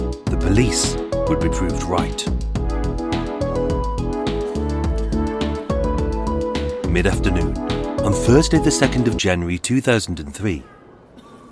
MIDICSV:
0, 0, Header, 1, 5, 480
1, 0, Start_track
1, 0, Tempo, 571429
1, 224, Time_signature, 4, 2, 24, 8
1, 7716, End_track
2, 0, Start_track
2, 0, Title_t, "Soft synth lead"
2, 0, Program_c, 0, 80
2, 943, Note_on_c, 0, 73, 104
2, 1065, Note_on_c, 0, 71, 94
2, 1077, Note_off_c, 0, 73, 0
2, 1182, Note_off_c, 0, 71, 0
2, 1187, Note_on_c, 0, 71, 104
2, 1427, Note_on_c, 0, 68, 90
2, 1440, Note_off_c, 0, 71, 0
2, 1906, Note_off_c, 0, 68, 0
2, 2866, Note_on_c, 0, 73, 101
2, 2977, Note_off_c, 0, 73, 0
2, 2988, Note_on_c, 0, 71, 95
2, 3098, Note_off_c, 0, 71, 0
2, 3109, Note_on_c, 0, 71, 106
2, 3352, Note_on_c, 0, 68, 90
2, 3364, Note_off_c, 0, 71, 0
2, 3828, Note_off_c, 0, 68, 0
2, 4787, Note_on_c, 0, 73, 101
2, 4909, Note_on_c, 0, 71, 92
2, 4921, Note_off_c, 0, 73, 0
2, 5026, Note_on_c, 0, 69, 98
2, 5039, Note_off_c, 0, 71, 0
2, 5260, Note_off_c, 0, 69, 0
2, 5265, Note_on_c, 0, 71, 90
2, 5711, Note_off_c, 0, 71, 0
2, 6705, Note_on_c, 0, 73, 102
2, 6825, Note_on_c, 0, 71, 93
2, 6837, Note_off_c, 0, 73, 0
2, 6941, Note_off_c, 0, 71, 0
2, 6946, Note_on_c, 0, 71, 103
2, 7187, Note_on_c, 0, 68, 89
2, 7200, Note_off_c, 0, 71, 0
2, 7666, Note_off_c, 0, 68, 0
2, 7716, End_track
3, 0, Start_track
3, 0, Title_t, "Analog polysynth"
3, 0, Program_c, 1, 90
3, 0, Note_on_c, 1, 59, 69
3, 0, Note_on_c, 1, 62, 66
3, 0, Note_on_c, 1, 64, 67
3, 0, Note_on_c, 1, 68, 81
3, 89, Note_off_c, 1, 59, 0
3, 90, Note_off_c, 1, 62, 0
3, 90, Note_off_c, 1, 64, 0
3, 90, Note_off_c, 1, 68, 0
3, 226, Note_on_c, 1, 59, 88
3, 226, Note_on_c, 1, 61, 75
3, 226, Note_on_c, 1, 64, 78
3, 226, Note_on_c, 1, 68, 93
3, 420, Note_off_c, 1, 59, 0
3, 420, Note_off_c, 1, 61, 0
3, 420, Note_off_c, 1, 64, 0
3, 420, Note_off_c, 1, 68, 0
3, 468, Note_on_c, 1, 59, 89
3, 468, Note_on_c, 1, 61, 83
3, 468, Note_on_c, 1, 64, 82
3, 468, Note_on_c, 1, 68, 97
3, 855, Note_off_c, 1, 59, 0
3, 856, Note_off_c, 1, 61, 0
3, 856, Note_off_c, 1, 64, 0
3, 856, Note_off_c, 1, 68, 0
3, 945, Note_on_c, 1, 68, 80
3, 946, Note_on_c, 1, 59, 74
3, 946, Note_on_c, 1, 64, 69
3, 947, Note_on_c, 1, 61, 69
3, 1724, Note_off_c, 1, 59, 0
3, 1724, Note_off_c, 1, 61, 0
3, 1724, Note_off_c, 1, 64, 0
3, 1724, Note_off_c, 1, 68, 0
3, 2145, Note_on_c, 1, 62, 78
3, 2145, Note_on_c, 1, 64, 78
3, 2145, Note_on_c, 1, 68, 94
3, 2146, Note_on_c, 1, 59, 85
3, 2437, Note_off_c, 1, 59, 0
3, 2437, Note_off_c, 1, 62, 0
3, 2437, Note_off_c, 1, 64, 0
3, 2437, Note_off_c, 1, 68, 0
3, 2504, Note_on_c, 1, 59, 89
3, 2504, Note_on_c, 1, 62, 82
3, 2504, Note_on_c, 1, 64, 81
3, 2504, Note_on_c, 1, 68, 96
3, 3186, Note_off_c, 1, 59, 0
3, 3186, Note_off_c, 1, 62, 0
3, 3186, Note_off_c, 1, 64, 0
3, 3186, Note_off_c, 1, 68, 0
3, 3344, Note_on_c, 1, 59, 72
3, 3344, Note_on_c, 1, 62, 69
3, 3344, Note_on_c, 1, 64, 67
3, 3344, Note_on_c, 1, 68, 83
3, 3814, Note_off_c, 1, 62, 0
3, 3814, Note_off_c, 1, 64, 0
3, 3824, Note_off_c, 1, 59, 0
3, 3824, Note_off_c, 1, 68, 0
3, 3824, Note_on_c, 1, 57, 76
3, 3824, Note_on_c, 1, 62, 71
3, 3824, Note_on_c, 1, 64, 72
3, 3824, Note_on_c, 1, 69, 83
3, 4214, Note_off_c, 1, 57, 0
3, 4214, Note_off_c, 1, 62, 0
3, 4214, Note_off_c, 1, 64, 0
3, 4214, Note_off_c, 1, 69, 0
3, 4303, Note_on_c, 1, 62, 82
3, 4304, Note_on_c, 1, 57, 89
3, 4304, Note_on_c, 1, 64, 82
3, 4304, Note_on_c, 1, 69, 96
3, 4693, Note_off_c, 1, 62, 0
3, 4694, Note_off_c, 1, 57, 0
3, 4694, Note_off_c, 1, 64, 0
3, 4694, Note_off_c, 1, 69, 0
3, 4782, Note_on_c, 1, 64, 71
3, 4783, Note_on_c, 1, 57, 73
3, 4783, Note_on_c, 1, 62, 67
3, 4783, Note_on_c, 1, 71, 82
3, 5562, Note_off_c, 1, 62, 0
3, 5562, Note_off_c, 1, 64, 0
3, 5563, Note_off_c, 1, 57, 0
3, 5563, Note_off_c, 1, 71, 0
3, 5983, Note_on_c, 1, 59, 82
3, 5984, Note_on_c, 1, 62, 78
3, 5984, Note_on_c, 1, 64, 78
3, 5984, Note_on_c, 1, 68, 96
3, 6276, Note_off_c, 1, 59, 0
3, 6276, Note_off_c, 1, 62, 0
3, 6276, Note_off_c, 1, 64, 0
3, 6276, Note_off_c, 1, 68, 0
3, 6345, Note_on_c, 1, 59, 91
3, 6345, Note_on_c, 1, 62, 84
3, 6345, Note_on_c, 1, 64, 81
3, 6345, Note_on_c, 1, 68, 97
3, 7026, Note_off_c, 1, 59, 0
3, 7026, Note_off_c, 1, 62, 0
3, 7026, Note_off_c, 1, 64, 0
3, 7026, Note_off_c, 1, 68, 0
3, 7185, Note_on_c, 1, 59, 73
3, 7186, Note_on_c, 1, 62, 66
3, 7186, Note_on_c, 1, 64, 67
3, 7186, Note_on_c, 1, 68, 81
3, 7716, Note_off_c, 1, 59, 0
3, 7716, Note_off_c, 1, 62, 0
3, 7716, Note_off_c, 1, 64, 0
3, 7716, Note_off_c, 1, 68, 0
3, 7716, End_track
4, 0, Start_track
4, 0, Title_t, "FM bass"
4, 0, Program_c, 2, 39
4, 0, Note_on_c, 2, 35, 91
4, 91, Note_off_c, 2, 35, 0
4, 226, Note_on_c, 2, 28, 103
4, 333, Note_off_c, 2, 28, 0
4, 463, Note_on_c, 2, 28, 98
4, 571, Note_off_c, 2, 28, 0
4, 704, Note_on_c, 2, 28, 102
4, 812, Note_off_c, 2, 28, 0
4, 946, Note_on_c, 2, 28, 86
4, 1053, Note_off_c, 2, 28, 0
4, 1064, Note_on_c, 2, 28, 94
4, 1171, Note_off_c, 2, 28, 0
4, 1186, Note_on_c, 2, 28, 106
4, 1293, Note_off_c, 2, 28, 0
4, 1425, Note_on_c, 2, 28, 94
4, 1532, Note_off_c, 2, 28, 0
4, 1665, Note_on_c, 2, 32, 100
4, 1772, Note_off_c, 2, 32, 0
4, 1905, Note_on_c, 2, 35, 93
4, 2012, Note_off_c, 2, 35, 0
4, 2145, Note_on_c, 2, 28, 107
4, 2252, Note_off_c, 2, 28, 0
4, 2384, Note_on_c, 2, 28, 101
4, 2492, Note_off_c, 2, 28, 0
4, 2622, Note_on_c, 2, 28, 103
4, 2731, Note_off_c, 2, 28, 0
4, 2862, Note_on_c, 2, 28, 106
4, 2971, Note_off_c, 2, 28, 0
4, 2983, Note_on_c, 2, 28, 87
4, 3091, Note_off_c, 2, 28, 0
4, 3106, Note_on_c, 2, 28, 103
4, 3213, Note_off_c, 2, 28, 0
4, 3343, Note_on_c, 2, 28, 102
4, 3451, Note_off_c, 2, 28, 0
4, 3584, Note_on_c, 2, 32, 92
4, 3692, Note_off_c, 2, 32, 0
4, 3824, Note_on_c, 2, 38, 95
4, 4146, Note_off_c, 2, 38, 0
4, 4303, Note_on_c, 2, 38, 101
4, 4411, Note_off_c, 2, 38, 0
4, 4543, Note_on_c, 2, 38, 98
4, 4651, Note_off_c, 2, 38, 0
4, 4785, Note_on_c, 2, 38, 99
4, 4892, Note_off_c, 2, 38, 0
4, 4906, Note_on_c, 2, 38, 96
4, 5013, Note_off_c, 2, 38, 0
4, 5026, Note_on_c, 2, 38, 96
4, 5133, Note_off_c, 2, 38, 0
4, 5264, Note_on_c, 2, 38, 101
4, 5372, Note_off_c, 2, 38, 0
4, 5505, Note_on_c, 2, 38, 89
4, 5612, Note_off_c, 2, 38, 0
4, 5745, Note_on_c, 2, 42, 93
4, 5852, Note_off_c, 2, 42, 0
4, 5985, Note_on_c, 2, 28, 105
4, 6092, Note_off_c, 2, 28, 0
4, 6224, Note_on_c, 2, 28, 94
4, 6332, Note_off_c, 2, 28, 0
4, 6463, Note_on_c, 2, 28, 98
4, 6571, Note_off_c, 2, 28, 0
4, 6704, Note_on_c, 2, 28, 100
4, 6811, Note_off_c, 2, 28, 0
4, 6825, Note_on_c, 2, 28, 91
4, 6932, Note_off_c, 2, 28, 0
4, 6945, Note_on_c, 2, 28, 94
4, 7052, Note_off_c, 2, 28, 0
4, 7185, Note_on_c, 2, 28, 108
4, 7292, Note_off_c, 2, 28, 0
4, 7423, Note_on_c, 2, 32, 95
4, 7531, Note_off_c, 2, 32, 0
4, 7663, Note_on_c, 2, 35, 93
4, 7716, Note_off_c, 2, 35, 0
4, 7716, End_track
5, 0, Start_track
5, 0, Title_t, "Drums"
5, 105, Note_on_c, 9, 42, 59
5, 189, Note_off_c, 9, 42, 0
5, 225, Note_on_c, 9, 36, 111
5, 225, Note_on_c, 9, 42, 73
5, 309, Note_off_c, 9, 36, 0
5, 309, Note_off_c, 9, 42, 0
5, 344, Note_on_c, 9, 42, 58
5, 428, Note_off_c, 9, 42, 0
5, 465, Note_on_c, 9, 42, 72
5, 549, Note_off_c, 9, 42, 0
5, 586, Note_on_c, 9, 42, 48
5, 670, Note_off_c, 9, 42, 0
5, 703, Note_on_c, 9, 42, 64
5, 704, Note_on_c, 9, 38, 105
5, 787, Note_off_c, 9, 42, 0
5, 788, Note_off_c, 9, 38, 0
5, 822, Note_on_c, 9, 42, 44
5, 906, Note_off_c, 9, 42, 0
5, 945, Note_on_c, 9, 42, 69
5, 1029, Note_off_c, 9, 42, 0
5, 1065, Note_on_c, 9, 42, 57
5, 1149, Note_off_c, 9, 42, 0
5, 1186, Note_on_c, 9, 36, 73
5, 1186, Note_on_c, 9, 42, 72
5, 1270, Note_off_c, 9, 36, 0
5, 1270, Note_off_c, 9, 42, 0
5, 1304, Note_on_c, 9, 42, 49
5, 1388, Note_off_c, 9, 42, 0
5, 1424, Note_on_c, 9, 42, 75
5, 1508, Note_off_c, 9, 42, 0
5, 1547, Note_on_c, 9, 42, 53
5, 1631, Note_off_c, 9, 42, 0
5, 1663, Note_on_c, 9, 38, 108
5, 1663, Note_on_c, 9, 42, 62
5, 1747, Note_off_c, 9, 38, 0
5, 1747, Note_off_c, 9, 42, 0
5, 1782, Note_on_c, 9, 42, 48
5, 1866, Note_off_c, 9, 42, 0
5, 1903, Note_on_c, 9, 42, 69
5, 1905, Note_on_c, 9, 36, 93
5, 1987, Note_off_c, 9, 42, 0
5, 1989, Note_off_c, 9, 36, 0
5, 2024, Note_on_c, 9, 42, 62
5, 2108, Note_off_c, 9, 42, 0
5, 2146, Note_on_c, 9, 36, 112
5, 2146, Note_on_c, 9, 42, 72
5, 2230, Note_off_c, 9, 36, 0
5, 2230, Note_off_c, 9, 42, 0
5, 2265, Note_on_c, 9, 42, 58
5, 2349, Note_off_c, 9, 42, 0
5, 2385, Note_on_c, 9, 42, 70
5, 2469, Note_off_c, 9, 42, 0
5, 2506, Note_on_c, 9, 42, 48
5, 2590, Note_off_c, 9, 42, 0
5, 2624, Note_on_c, 9, 42, 64
5, 2626, Note_on_c, 9, 38, 107
5, 2708, Note_off_c, 9, 42, 0
5, 2710, Note_off_c, 9, 38, 0
5, 2743, Note_on_c, 9, 42, 44
5, 2827, Note_off_c, 9, 42, 0
5, 2867, Note_on_c, 9, 42, 69
5, 2951, Note_off_c, 9, 42, 0
5, 2986, Note_on_c, 9, 42, 57
5, 3070, Note_off_c, 9, 42, 0
5, 3106, Note_on_c, 9, 36, 76
5, 3106, Note_on_c, 9, 42, 72
5, 3190, Note_off_c, 9, 36, 0
5, 3190, Note_off_c, 9, 42, 0
5, 3224, Note_on_c, 9, 42, 50
5, 3308, Note_off_c, 9, 42, 0
5, 3345, Note_on_c, 9, 42, 74
5, 3429, Note_off_c, 9, 42, 0
5, 3467, Note_on_c, 9, 42, 53
5, 3551, Note_off_c, 9, 42, 0
5, 3584, Note_on_c, 9, 38, 105
5, 3584, Note_on_c, 9, 42, 61
5, 3668, Note_off_c, 9, 38, 0
5, 3668, Note_off_c, 9, 42, 0
5, 3703, Note_on_c, 9, 42, 47
5, 3787, Note_off_c, 9, 42, 0
5, 3824, Note_on_c, 9, 42, 68
5, 3908, Note_off_c, 9, 42, 0
5, 3944, Note_on_c, 9, 42, 58
5, 4028, Note_off_c, 9, 42, 0
5, 4064, Note_on_c, 9, 42, 72
5, 4065, Note_on_c, 9, 36, 110
5, 4148, Note_off_c, 9, 42, 0
5, 4149, Note_off_c, 9, 36, 0
5, 4184, Note_on_c, 9, 42, 58
5, 4268, Note_off_c, 9, 42, 0
5, 4305, Note_on_c, 9, 42, 71
5, 4389, Note_off_c, 9, 42, 0
5, 4426, Note_on_c, 9, 42, 49
5, 4510, Note_off_c, 9, 42, 0
5, 4545, Note_on_c, 9, 42, 64
5, 4546, Note_on_c, 9, 38, 106
5, 4629, Note_off_c, 9, 42, 0
5, 4630, Note_off_c, 9, 38, 0
5, 4663, Note_on_c, 9, 42, 43
5, 4747, Note_off_c, 9, 42, 0
5, 4785, Note_on_c, 9, 36, 96
5, 4787, Note_on_c, 9, 42, 67
5, 4869, Note_off_c, 9, 36, 0
5, 4871, Note_off_c, 9, 42, 0
5, 4905, Note_on_c, 9, 42, 58
5, 4989, Note_off_c, 9, 42, 0
5, 5026, Note_on_c, 9, 36, 77
5, 5026, Note_on_c, 9, 42, 73
5, 5110, Note_off_c, 9, 36, 0
5, 5110, Note_off_c, 9, 42, 0
5, 5145, Note_on_c, 9, 42, 52
5, 5229, Note_off_c, 9, 42, 0
5, 5265, Note_on_c, 9, 42, 75
5, 5349, Note_off_c, 9, 42, 0
5, 5386, Note_on_c, 9, 42, 51
5, 5470, Note_off_c, 9, 42, 0
5, 5503, Note_on_c, 9, 38, 109
5, 5503, Note_on_c, 9, 42, 65
5, 5587, Note_off_c, 9, 38, 0
5, 5587, Note_off_c, 9, 42, 0
5, 5623, Note_on_c, 9, 42, 46
5, 5707, Note_off_c, 9, 42, 0
5, 5744, Note_on_c, 9, 42, 67
5, 5745, Note_on_c, 9, 36, 91
5, 5828, Note_off_c, 9, 42, 0
5, 5829, Note_off_c, 9, 36, 0
5, 5864, Note_on_c, 9, 42, 62
5, 5948, Note_off_c, 9, 42, 0
5, 5985, Note_on_c, 9, 36, 114
5, 5985, Note_on_c, 9, 42, 75
5, 6069, Note_off_c, 9, 36, 0
5, 6069, Note_off_c, 9, 42, 0
5, 6104, Note_on_c, 9, 42, 58
5, 6188, Note_off_c, 9, 42, 0
5, 6225, Note_on_c, 9, 42, 70
5, 6309, Note_off_c, 9, 42, 0
5, 6347, Note_on_c, 9, 42, 50
5, 6431, Note_off_c, 9, 42, 0
5, 6465, Note_on_c, 9, 42, 61
5, 6467, Note_on_c, 9, 38, 105
5, 6549, Note_off_c, 9, 42, 0
5, 6551, Note_off_c, 9, 38, 0
5, 6583, Note_on_c, 9, 42, 44
5, 6667, Note_off_c, 9, 42, 0
5, 6707, Note_on_c, 9, 42, 66
5, 6791, Note_off_c, 9, 42, 0
5, 6825, Note_on_c, 9, 42, 55
5, 6909, Note_off_c, 9, 42, 0
5, 6946, Note_on_c, 9, 36, 75
5, 6946, Note_on_c, 9, 42, 73
5, 7030, Note_off_c, 9, 36, 0
5, 7030, Note_off_c, 9, 42, 0
5, 7064, Note_on_c, 9, 42, 51
5, 7148, Note_off_c, 9, 42, 0
5, 7185, Note_on_c, 9, 42, 76
5, 7269, Note_off_c, 9, 42, 0
5, 7308, Note_on_c, 9, 42, 54
5, 7392, Note_off_c, 9, 42, 0
5, 7423, Note_on_c, 9, 38, 110
5, 7423, Note_on_c, 9, 42, 63
5, 7507, Note_off_c, 9, 38, 0
5, 7507, Note_off_c, 9, 42, 0
5, 7543, Note_on_c, 9, 42, 49
5, 7627, Note_off_c, 9, 42, 0
5, 7664, Note_on_c, 9, 42, 69
5, 7716, Note_off_c, 9, 42, 0
5, 7716, End_track
0, 0, End_of_file